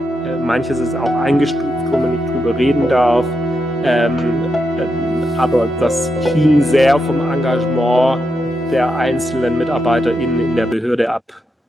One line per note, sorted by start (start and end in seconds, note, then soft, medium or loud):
0.00 10.72 E2 medium
0.00 10.72 E3 medium
0.00 10.72 E4 medium
0.00 10.72 F#4 medium
0.00 1.14 E5 medium
1.06 1.98 F#5 loud
1.93 2.84 E5 medium
2.82 4.07 B4 medium
4.54 5.36 E5 loud
5.84 6.15 C5 medium
6.16 6.24 C5 medium
6.25 7.58 B4 loud
7.51 7.97 C5 medium
7.96 8.79 B4 medium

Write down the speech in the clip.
Äh, manches ist auch eingestuft, wo man nicht drüber reden darf. Ähm, ähm, aber das hing sehr vom Engagement der einzelnen MitarbeiterInnen in der Behörde ab,